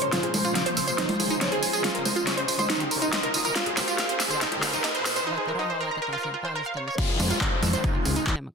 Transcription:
0.02 synth arpeggio sound C#5, closed hi-hat
0.12 synth arpeggio sound F4, snare, closed hi-hat, tambourine, riser
0.23 synth arpeggio sound G#4, closed hi-hat
0.34 synth arpeggio sound C5, open hi-hat, tambourine, high conga
0.45 synth arpeggio sound F4, closed hi-hat, tambourine
0.55 synth arpeggio sound F5, snare, closed hi-hat, tambourine
0.66 synth arpeggio sound C5, closed hi-hat
0.77 synth arpeggio sound E6, open hi-hat, tambourine
0.87 synth arpeggio sound C5, closed hi-hat, tambourine
0.98 synth arpeggio sound D#4, snare, closed hi-hat, tambourine
1.09 synth arpeggio sound F4, closed hi-hat, high conga
1.20 synth arpeggio sound G#4, open hi-hat, tambourine, high conga
1.30 synth arpeggio sound D#4, closed hi-hat, tambourine
1.41 synth arpeggio sound C#5, snare, closed hi-hat, tambourine
1.52 synth arpeggio sound G#4, closed hi-hat
1.63 synth arpeggio sound G#5, open hi-hat, tambourine
1.73 synth arpeggio sound G#4, closed hi-hat, tambourine
1.84 synth arpeggio sound F4, snare, closed hi-hat, tambourine
1.95 synth arpeggio sound A#4, closed hi-hat
2.05 synth arpeggio sound C5, open hi-hat, tambourine, high conga
2.16 synth arpeggio sound F4, closed hi-hat, tambourine
2.27 synth arpeggio sound C#5, snare, closed hi-hat, tambourine
2.37 synth arpeggio sound C5, closed hi-hat
2.48 synth arpeggio sound C6, open hi-hat, tambourine
2.59 synth arpeggio sound C5, closed hi-hat, tambourine, high conga
2.70 synth arpeggio sound D#4, snare, closed hi-hat, tambourine
2.80 synth arpeggio sound G4, closed hi-hat
2.91 synth arpeggio sound A#4, open hi-hat, tambourine
3.02 synth arpeggio sound D#4, closed hi-hat, tambourine
3.13 synth arpeggio sound D#5, snare, closed hi-hat, tambourine
3.23 synth arpeggio sound A#4, closed hi-hat
3.34 synth arpeggio sound D#6, open hi-hat, tambourine
3.45 synth arpeggio sound A#4, closed hi-hat, tambourine
3.55 synth arpeggio sound F4, snare, closed hi-hat, tambourine
3.66 synth arpeggio sound G#4, closed hi-hat
3.77 synth arpeggio sound C5, snare, open hi-hat, tambourine, high conga
3.88 synth arpeggio sound F4, closed hi-hat, tambourine
3.98 synth arpeggio sound F5, snare, closed hi-hat, tambourine
4.09 synth arpeggio sound C5, closed hi-hat
4.20 synth arpeggio sound E6, snare, open hi-hat, tambourine
4.30 synth arpeggio sound C5, closed hi-hat, tambourine
4.41 synth arpeggio sound D#4, snare, closed hi-hat, tambourine
4.52 synth arpeggio sound G4, closed hi-hat, high conga
4.63 synth arpeggio sound C5, snare, open hi-hat, tambourine, high conga
4.73 synth arpeggio sound D#4, closed hi-hat, tambourine
4.84 synth arpeggio sound D#5, snare, closed hi-hat, tambourine
4.95 synth arpeggio sound C5, closed hi-hat
5.05 synth arpeggio sound D#6, snare, open hi-hat, tambourine
5.16 synth arpeggio sound C5, closed hi-hat, tambourine
5.27 synth arpeggio sound D#4
5.38 synth arpeggio sound G#4
5.48 synth arpeggio sound A#4
5.59 synth arpeggio sound D#4
5.70 synth arpeggio sound C5
5.80 synth arpeggio sound A#4
5.91 synth arpeggio sound A#5
6.02 synth arpeggio sound A#4
6.13 synth arpeggio sound F4
6.23 synth arpeggio sound A#4
6.34 synth arpeggio sound F4
6.45 synth arpeggio sound C5
6.55 synth arpeggio sound A#4
6.66 synth arpeggio sound F5
6.77 synth arpeggio sound C#5
6.88 synth arpeggio sound C#5
6.98 ambient pad G#3 F4, synth arpeggio sound F4, kick, closed hi-hat, crash, tambourine, downlifter
7.09 synth arpeggio sound G#4
7.20 analog synth bass F2, synth arpeggio sound C5, open hi-hat, tambourine, high conga
7.30 synth arpeggio sound F4, closed hi-hat, tambourine
7.41 synth arpeggio sound F5, kick, clap, closed hi-hat, tambourine
7.52 synth arpeggio sound C5
7.63 analog synth bass F2, synth arpeggio sound E6, open hi-hat, tambourine, high conga
7.73 synth arpeggio sound C5, closed hi-hat, tambourine
7.84 ambient pad C#3, synth arpeggio sound D#4, kick, closed hi-hat, tambourine
7.95 synth arpeggio sound F4
8.05 analog synth bass C#2, synth arpeggio sound G#4, open hi-hat, tambourine
8.16 synth arpeggio sound D#4, closed hi-hat, tambourine
8.27 synth arpeggio sound C#5, kick, clap, closed hi-hat, tambourine

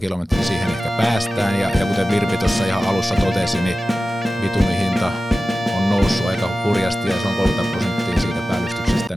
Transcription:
0.31 bagpipes A#2 A#3 D5, concert bass drum, snare
0.64 bagpipes F5 G5, snare
0.74 bagpipes G5
0.80 bagpipes F5
1.02 bagpipes D#5, snare
1.10 bagpipes D5
1.16 bagpipes D#5
1.21 snare
1.27 bagpipes A#5
1.31 bagpipes G5
1.38 bagpipes F5, snare
1.69 bagpipes A#5
1.73 bagpipes G5, concert bass drum, snare
1.92 snare
2.10 bagpipes F5, snare
2.28 snare
2.41 bagpipes D#5 G5
2.46 concert bass drum, snare
2.64 snare
2.70 bagpipes D#5 F5
2.81 bagpipes D5, snare
3.13 bagpipes D5 F5
3.18 concert bass drum, snare
3.24 bagpipes C5
3.32 bagpipes D5
3.43 bagpipes F5
3.47 bagpipes D5
3.53 bagpipes C5, snare
3.78 bagpipes C5 D5
3.89 bagpipes A#4, snare
4.07 snare
4.22 bagpipes C5 D5, snare
4.42 snare
4.60 bagpipes D5, concert bass drum, snare
4.79 snare
4.93 bagpipes A#4 F5, snare
5.14 snare
5.31 bagpipes D5, concert bass drum, snare
5.49 snare
5.66 snare
5.98 bagpipes D5 F5, concert bass drum, snare
6.35 bagpipes F5 G5, snare
6.73 snare
6.91 snare
7.07 bagpipes D#5 G5, snare
7.45 concert bass drum, snare
7.63 snare
7.74 bagpipes G5
7.81 bagpipes F5, snare
7.98 snare
8.13 bagpipes A#5, concert bass drum, snare
8.17 bagpipes G5
8.23 bagpipes F5
8.31 bagpipes G5, snare
8.52 snare
8.67 bagpipes A#5
8.71 bagpipes F5
8.85 bagpipes C6, concert bass drum, snare
8.89 bagpipes A#5

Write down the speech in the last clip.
kilometriä siihen ehkä päästään. Ja, ja kuten Virpi tuossa ihan alussa totesi, niin bitumihinta on noussut aika hurjasti ja se on 30 prosenttia siitä päällystyksestä,